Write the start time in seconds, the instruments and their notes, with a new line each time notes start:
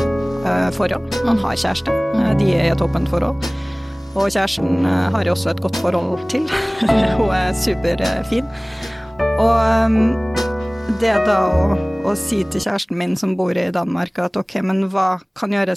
Already playing: upright bass E1, grand piano E3 G#3 A3 B3 C#4 G#4 C#5
1.11 grand piano B4, brush sweep, snare, hi-hat pedal
1.87 upright bass D2, grand piano E4 C#5
2.27 upright bass C#2, grand piano E3 G3 B3 C#4, brush sweep
3.42 brush sweep, snare, hi-hat pedal
4.19 snare
4.57 upright bass F#2, grand piano E3 G3 A#3 C#4, brush sweep
5.73 grand piano E4, brush sweep, snare, hi-hat pedal
6.13 grand piano F#4
6.52 grand piano G4
6.88 upright bass B1, grand piano D3 F#3 A4 E5, brush sweep
6.93 grand piano A3
8.04 brush sweep, snare, hi-hat pedal
8.81 snare
9.19 upright bass D2, grand piano A4 D5, brush sweep
9.96 grand piano A3 B3 F#4
10.35 grand piano B4, brush sweep, snare, hi-hat pedal
11.14 grand piano F#4 D#5
11.47 grand piano D#3 F#3
11.52 upright bass D#2, grand piano A#3, brush sweep
11.58 grand piano C#4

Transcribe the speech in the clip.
uh, forhold. Han har kjæreste, mm. de er i et åpent forhold. Og kjæresten uh, har jeg også et godt forhold til. Hun er superfin. Og um, det da å, å si til kjæresten min som bor i Danmark at ok, men hva kan gjøre